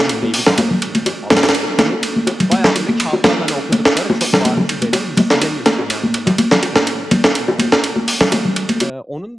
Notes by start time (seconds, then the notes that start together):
0.09 ride
0.22 high bongo, high conga
0.34 open hi-hat
0.46 snare, low conga
0.58 ride, high bongo, high conga
0.71 low conga
0.82 ride
0.95 ride, high conga
1.06 ride, high bongo
1.30 snare, ride, high conga, low conga
1.37 snare, ride
1.43 snare, ride, high bongo
1.49 snare, ride
1.54 ride
1.78 snare, ride, high conga
1.92 high bongo
2.03 ride
2.16 high conga
2.27 ride, high bongo
2.40 ride, low conga
2.51 ride, high conga
2.64 snare, low conga
2.75 ride, high bongo
2.88 high conga
3.00 ride
3.13 high bongo
3.24 snare, ride, high conga, low conga
3.48 ride
3.72 ride, high bongo, high conga
3.85 snare
3.97 ride
4.09 high bongo, high conga
4.21 open hi-hat
4.33 snare, low conga
4.45 ride, high conga
4.57 high bongo, low conga
4.69 ride
4.82 ride, high conga
4.93 ride, high bongo
5.17 ride, high conga, low conga
5.30 snare
5.41 ride, high bongo
5.66 snare, ride, high conga
5.78 high bongo
5.90 ride
6.03 high conga
6.14 ride
6.27 ride, high bongo, low conga
6.38 ride, high conga
6.51 snare, low conga
6.62 ride, high bongo
6.76 snare, high conga
6.87 ride
7.11 ride, high bongo, high conga, low conga
7.24 snare
7.35 ride
7.48 high bongo
7.59 ride, high conga
7.72 snare
7.84 ride
7.96 high bongo, high conga
8.08 open hi-hat
8.21 snare, low conga
8.32 ride, high bongo, high conga
8.45 low conga
8.56 ride
8.69 ride, high conga
8.80 ride, high bongo